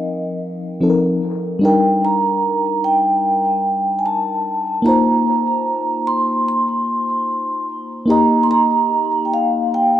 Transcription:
0.00 0.76 F3 medium
0.00 0.77 C4 medium
0.00 0.78 D#4 medium
0.00 0.79 A#4 medium
0.00 0.38 D#5 medium
0.81 1.62 F3 medium
0.81 1.62 C4 medium
0.81 1.62 D#4 soft
0.81 0.89 A4 soft
0.90 1.64 A#4 medium
1.59 4.80 G3 medium
1.59 4.81 D4 medium
1.63 4.82 D#4 medium
1.63 4.83 A#4 medium
1.63 2.01 G5 medium
2.05 2.87 A#5 medium
2.84 4.01 G5 medium
3.99 4.05 G#5 medium
4.06 4.88 A5 medium
4.82 8.03 A#3 medium
4.82 8.04 D#4 medium
4.82 8.05 F4 medium
4.82 6.10 A#5 loud
4.88 8.06 C5 medium
6.07 6.47 C6 loud
6.48 7.65 C6 loud
8.06 9.99 A#3 medium
8.06 9.99 D#4 medium
8.06 9.99 G4 medium
8.10 9.99 D#5 medium
8.10 8.44 A#5 loud
8.43 8.49 C6 medium
8.51 9.26 A#5 loud
9.25 9.31 G5 medium
9.34 9.69 F5 loud
9.74 9.99 G5 loud

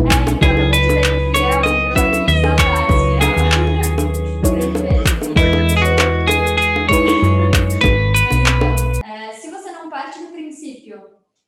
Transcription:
0.00 0.33 B1 medium
0.00 0.38 G#3 medium
0.00 0.38 D#4 medium
0.00 0.38 E4 medium
0.00 0.38 B4 medium
0.11 kick loud
0.11 clap medium
0.11 cabasa medium
0.27 high bongo medium
0.27 cabasa soft
0.41 2.19 C#2 medium
0.41 1.92 F#3 medium
0.41 1.93 D#4 medium
0.41 1.93 E4 medium
0.41 0.71 G#4 medium
0.41 1.94 B4 medium
0.41 kick loud
0.41 cabasa soft
0.57 high bongo soft
0.73 1.34 B4 medium
0.73 cabasa medium
0.89 high bongo medium
0.89 cabasa soft
1.04 clap medium
1.04 cabasa soft
1.34 1.63 C#5 medium
1.34 high bongo medium
1.34 cabasa medium
1.52 cabasa soft
1.63 1.96 D#5 loud
1.63 high bongo medium
1.63 cabasa soft
1.95 2.85 F#3 medium
1.95 2.85 C#4 medium
1.95 2.86 E4 medium
1.95 2.87 B4 loud
1.95 2.28 E5 loud
1.95 kick medium
1.95 cabasa medium
2.13 high bongo soft
2.13 cabasa soft
2.28 2.81 D#2 medium
2.28 2.59 D#5 loud
2.28 cabasa soft
2.44 high bongo medium
2.59 3.20 C#5 loud
2.59 kick medium
2.59 clap medium
2.59 cabasa medium
2.76 cabasa soft
2.89 3.28 C#2 medium
2.89 2.97 F#3 medium
2.89 2.97 D#4 medium
2.89 2.98 E4 medium
2.89 2.98 B4 medium
2.89 kick loud
2.89 high bongo soft
2.89 cabasa soft
3.21 4.40 G#4 medium
3.21 high bongo medium
3.21 cabasa medium
3.36 4.98 D#2 medium
3.36 cabasa soft
3.52 clap medium
3.52 cabasa soft
3.67 high bongo soft
3.83 cabasa medium
3.98 high bongo medium
3.98 cabasa soft
4.14 cabasa soft
4.43 5.04 F#3 loud
4.43 5.04 D#4 medium
4.43 5.04 E4 medium
4.43 5.05 C#5 loud
4.43 kick medium
4.43 high bongo soft
4.43 cabasa medium
4.61 cabasa soft
4.75 high bongo medium
4.75 cabasa soft
4.91 kick medium
5.05 kick medium
5.05 clap medium
5.05 cabasa medium
5.22 high bongo soft
5.22 cabasa soft
5.36 7.14 E2 loud
5.36 6.87 G#3 medium
5.36 5.74 E4 loud
5.36 6.88 E4 medium
5.36 6.89 B4 loud
5.36 6.88 D#5 medium
5.36 kick loud
5.36 cabasa soft
5.53 high bongo medium
5.69 cabasa medium
5.77 5.84 G#4 medium
5.82 6.30 F#4 loud
5.82 cabasa soft
5.97 clap medium
5.97 high bongo soft
5.97 cabasa soft
6.27 6.56 G#4 medium
6.27 high bongo medium
6.27 cabasa medium
6.47 cabasa soft
6.57 6.88 G#4 medium
6.62 cabasa soft
6.76 high bongo medium
6.89 7.80 G#3 medium
6.89 7.80 D#4 medium
6.89 7.81 E4 medium
6.89 7.81 C#5 loud
6.89 kick medium
6.93 7.81 B4 loud
6.93 cabasa medium
7.08 high bongo medium
7.08 cabasa soft
7.22 7.76 F#2 medium
7.22 cabasa soft
7.53 kick medium
7.53 clap medium
7.53 high bongo soft
7.53 cabasa medium
7.70 cabasa soft
7.81 8.22 G#1 loud
7.81 7.91 G#3 medium
7.81 7.92 D#4 medium
7.81 7.92 F#4 medium
7.81 8.13 B4 loud
7.81 7.92 B4 medium
7.81 kick loud
7.81 high bongo medium
7.81 cabasa soft
8.14 9.01 B4 loud
8.14 cabasa medium
8.30 9.01 B1 medium
8.30 high bongo soft
8.30 cabasa soft
8.46 clap medium
8.46 cabasa soft
8.61 high bongo medium
8.77 cabasa medium
8.94 cabasa soft

